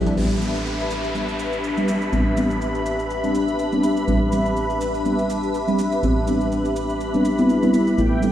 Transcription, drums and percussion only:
0.06 snare, closed hi-hat, shaker
0.17 crash, shaker
0.42 shaker
0.55 shaker
0.66 shaker
0.80 shaker
0.91 shaker
1.04 shaker
1.15 shaker
1.28 shaker
1.39 shaker
1.53 shaker
1.64 shaker
1.77 shaker
1.88 shaker
2.02 shaker
2.13 shaker
2.37 shaker
2.50 shaker
2.61 shaker
2.75 shaker
2.86 shaker
2.99 shaker
3.10 shaker
3.24 shaker
3.35 shaker
3.48 shaker
3.59 shaker
3.72 shaker
3.83 shaker
3.97 shaker
4.08 shaker
4.32 shaker
4.45 shaker
4.57 shaker
4.70 shaker
4.81 shaker
4.94 shaker
5.05 shaker
5.19 shaker
5.30 shaker
5.43 shaker
5.54 shaker
5.68 shaker
5.79 shaker
5.92 shaker
6.03 shaker
6.27 shaker
6.41 shaker
6.52 shaker
6.65 shaker
6.76 shaker
6.89 shaker
7.01 shaker
7.14 shaker
7.25 shaker
7.38 shaker
7.49 shaker
7.63 shaker
7.74 shaker
7.87 shaker
7.98 shaker
8.22 shaker

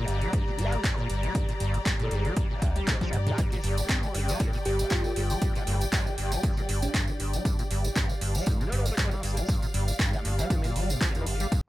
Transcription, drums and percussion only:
0.08 closed hi-hat
0.22 closed hi-hat
0.33 kick, closed hi-hat
0.59 closed hi-hat
0.72 closed hi-hat
0.84 kick, clap, closed hi-hat
1.10 closed hi-hat
1.23 closed hi-hat
1.35 kick, closed hi-hat
1.49 closed hi-hat
1.60 closed hi-hat
1.74 closed hi-hat
1.86 kick, clap, closed hi-hat
2.00 closed hi-hat
2.11 closed hi-hat
2.25 closed hi-hat
2.37 kick, closed hi-hat
2.62 kick, closed hi-hat
2.76 closed hi-hat
2.87 kick, clap, closed hi-hat, high tom
3.01 kick, closed hi-hat, high tom
3.13 closed hi-hat
3.27 closed hi-hat, mid tom
3.38 kick, closed hi-hat, tambourine
3.52 closed hi-hat, tambourine
3.64 open hi-hat
3.77 closed hi-hat, tambourine
3.89 kick, clap, closed hi-hat, tambourine
4.03 tambourine
4.15 open hi-hat
4.28 closed hi-hat, tambourine
4.40 kick, closed hi-hat, tambourine
4.53 tambourine
4.65 open hi-hat
4.79 closed hi-hat, tambourine
4.90 kick, clap, closed hi-hat, tambourine
5.04 tambourine
5.16 open hi-hat
5.30 closed hi-hat, tambourine
5.42 kick, closed hi-hat, tambourine
5.55 closed hi-hat, tambourine
5.67 open hi-hat
5.81 closed hi-hat, tambourine
5.92 kick, clap, closed hi-hat, tambourine
6.07 tambourine
6.18 open hi-hat
6.32 closed hi-hat, tambourine
6.43 kick, closed hi-hat, tambourine
6.57 tambourine
6.69 open hi-hat
6.82 closed hi-hat, tambourine
6.94 kick, clap, closed hi-hat, tambourine
7.08 tambourine
7.20 open hi-hat
7.33 closed hi-hat, tambourine
7.45 kick, closed hi-hat, tambourine
7.59 closed hi-hat, tambourine
7.71 open hi-hat
7.84 closed hi-hat, tambourine
7.96 kick, clap, closed hi-hat, tambourine
8.09 tambourine
8.21 open hi-hat
8.35 closed hi-hat, tambourine
8.46 kick, closed hi-hat, tambourine
8.61 tambourine
8.72 open hi-hat
8.86 closed hi-hat, tambourine
8.97 kick, clap, closed hi-hat, tambourine
9.11 tambourine
9.23 open hi-hat
9.37 closed hi-hat, tambourine
9.49 kick, closed hi-hat, tambourine
9.62 closed hi-hat, tambourine
9.74 open hi-hat
9.88 closed hi-hat, tambourine
9.99 kick, clap, closed hi-hat, tambourine
10.13 tambourine
10.25 open hi-hat
10.39 closed hi-hat, tambourine
10.50 kick, closed hi-hat, tambourine
10.64 open hi-hat, tambourine
10.76 open hi-hat
10.89 closed hi-hat, tambourine
11.01 kick, clap, closed hi-hat, tambourine
11.15 closed hi-hat, tambourine
11.26 open hi-hat
11.40 closed hi-hat, tambourine
11.52 kick, closed hi-hat, tambourine

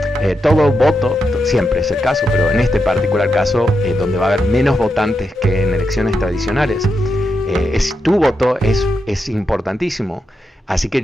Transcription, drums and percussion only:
0.15 darbuka tek
0.50 darbuka dum
1.21 darbuka tek
1.39 darbuka ka
1.92 darbuka ka
2.27 darbuka dum
2.98 darbuka tek
3.33 darbuka tek
3.68 darbuka dum
4.38 darbuka tek
4.55 darbuka ka
5.09 darbuka ka
5.44 darbuka dum
5.79 darbuka ka
6.13 darbuka tek
6.48 darbuka tek
6.67 darbuka ka
6.84 darbuka dum
7.55 darbuka tek
7.73 darbuka ka
7.91 darbuka tek
8.09 darbuka ka
8.26 darbuka tek
8.43 darbuka ka
8.61 darbuka dum

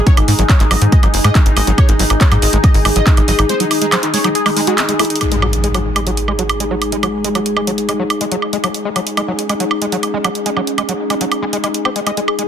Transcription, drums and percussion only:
0.07 kick, closed hi-hat
0.17 closed hi-hat, high woodblock
0.28 open hi-hat
0.39 closed hi-hat
0.49 kick, clap, closed hi-hat, high woodblock
0.60 clap, closed hi-hat
0.71 open hi-hat, high woodblock
0.82 closed hi-hat
0.92 kick, closed hi-hat
1.03 closed hi-hat, high woodblock
1.14 open hi-hat
1.24 closed hi-hat, high woodblock
1.35 kick, clap, closed hi-hat
1.46 closed hi-hat
1.57 open hi-hat, high woodblock
1.67 closed hi-hat
1.78 kick, closed hi-hat, high woodblock
1.89 closed hi-hat
1.99 open hi-hat
2.10 closed hi-hat, high woodblock
2.21 kick, clap, closed hi-hat
2.32 closed hi-hat, high woodblock
2.42 open hi-hat
2.53 closed hi-hat
2.64 kick, closed hi-hat, high woodblock
2.74 open hi-hat
2.85 open hi-hat, high woodblock
2.96 closed hi-hat
3.07 kick, clap, closed hi-hat
3.17 closed hi-hat, high woodblock
3.28 open hi-hat
3.39 closed hi-hat, high woodblock
3.49 closed hi-hat
3.60 closed hi-hat
3.71 open hi-hat, high woodblock
3.82 closed hi-hat
3.92 clap, closed hi-hat, high woodblock
4.03 clap, closed hi-hat
4.14 open hi-hat
4.24 closed hi-hat, high woodblock
4.35 closed hi-hat
4.46 open hi-hat, high woodblock
4.57 open hi-hat
4.67 closed hi-hat
4.78 clap, closed hi-hat, high woodblock
4.89 closed hi-hat
4.99 closed hi-hat, open hi-hat, high woodblock
5.05 closed hi-hat
5.10 closed hi-hat
5.16 closed hi-hat
5.21 closed hi-hat, high woodblock
5.32 closed hi-hat
5.42 high woodblock
5.53 closed hi-hat
5.64 closed hi-hat
5.75 closed hi-hat, high woodblock
5.96 closed hi-hat, high woodblock
6.07 closed hi-hat
6.17 closed hi-hat
6.28 high woodblock
6.39 closed hi-hat
6.49 closed hi-hat, high woodblock
6.60 closed hi-hat
6.82 closed hi-hat, high woodblock
6.92 closed hi-hat
7.03 closed hi-hat, high woodblock
7.24 closed hi-hat
7.35 closed hi-hat, high woodblock
7.46 closed hi-hat
7.57 high woodblock
7.67 closed hi-hat
7.78 closed hi-hat
7.89 closed hi-hat, high woodblock
8.10 closed hi-hat, high woodblock
8.21 closed hi-hat
8.32 closed hi-hat
8.42 high woodblock
8.53 closed hi-hat
8.64 closed hi-hat, high woodblock
8.74 closed hi-hat
8.96 closed hi-hat, high woodblock
9.07 closed hi-hat
9.17 closed hi-hat, high woodblock
9.39 closed hi-hat
9.49 closed hi-hat, high woodblock
9.60 closed hi-hat
9.71 high woodblock
9.82 closed hi-hat
9.92 closed hi-hat
10.03 closed hi-hat, high woodblock
10.24 closed hi-hat, high woodblock
10.35 closed hi-hat
10.46 closed hi-hat
10.57 high woodblock
10.67 closed hi-hat
10.78 closed hi-hat, high woodblock
10.89 closed hi-hat
11.10 closed hi-hat, high woodblock
11.21 closed hi-hat
11.32 closed hi-hat, high woodblock
11.53 closed hi-hat
11.64 closed hi-hat, high woodblock
11.74 closed hi-hat
11.85 high woodblock
11.96 closed hi-hat
12.07 closed hi-hat, high woodblock
12.17 closed hi-hat
12.28 high woodblock
12.39 closed hi-hat

